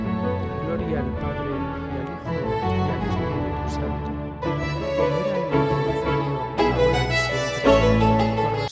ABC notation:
X:1
M:3/4
L:1/16
Q:1/4=166
K:A
V:1 name="Violin section"
c4 c4 B4 | A4 A4 G2 z2 | E2 A2 F3 E G F E2 | D8- D2 z2 |
B2 d2 e2 B2 z4 | A2 c2 e2 A2 z4 | e2 z8 z2 | e2 z8 z2 |]
V:2 name="Violin section"
A4 F4 F4 | E4 A2 G2 F2 E2 | E2 A2 F3 E G F E2 | D8- D2 z2 |
B2 e2 c3 B d c B2 | A6 B A G A z2 | G2 B2 f2 e2 d4 | c2 B2 A2 G2 A2 G2 |]
V:3 name="Viola section"
F,2 B,2 A,3 G, A,2 B,2 | D4 C6 z2 | E,2 A,2 F,3 E, G, F, E,2 | D,8- D,2 z2 |
[DE]2 E2 [EG]2 [DE]2 z4 | [CE]2 E2 [EA]2 [CE]2 z4 | [EG]2 z8 z2 | [CA]2 z8 z2 |]
V:4 name="Cello section" clef=bass
F,,4 E,,4 D,,4 | E,,8 E,,2 z2 | E,,2 A,,2 F,,3 E,, G,, F,, E,,2 | D,,8- D,,2 z2 |
D,2 D,2 D,2 D,2 z4 | C,2 C,2 C,2 C,2 z4 | B,,4 z8 | A,,4 z8 |]
V:5 name="Double bass section" clef=bass
F,,,4 E,,,4 D,,4 | E,,,8 E,,,2 z2 | E,,,2 A,,,2 F,,,3 z G,,, z E,,,2 | D,,8- D,,2 z2 |
D,,2 D,,2 D,,2 D,,2 z4 | C,,2 C,,2 C,,2 C,,2 z4 | B,,,4 z8 | A,,,4 z8 |]